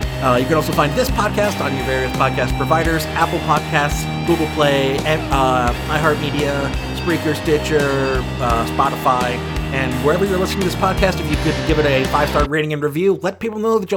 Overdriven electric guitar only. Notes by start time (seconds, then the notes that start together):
0.01 C3 G3 C4
0.06 D#4
1.43 C3 G3 C4 D#4
2.83 D#3 G3 A#3 D#4
4.26 D#3 G3 A#3 D#4
5.64 C3 G3 C4 D#4
7.07 C3 G3 C4
7.11 D#4
8.49 D#3 G3 A#3 D#4
9.89 D#3 G3 A#3
9.93 D#4
11.32 C3 G3 C4 D#4
11.67 C3 G3 C4 D#4
12.02 C3 G3 C4 D#4
12.21 G3 C4 D#4
12.38 C3 G3 C4 D#4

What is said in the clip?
uh, you can also find this podcast on your various podcast providers Apple Podcasts, Google Play, uh, iHeartMedia, Spreaker, Stitcher, uh, Spotify, and wherever you're listening to this podcast, if you could give it a five star rating and review, let people know that you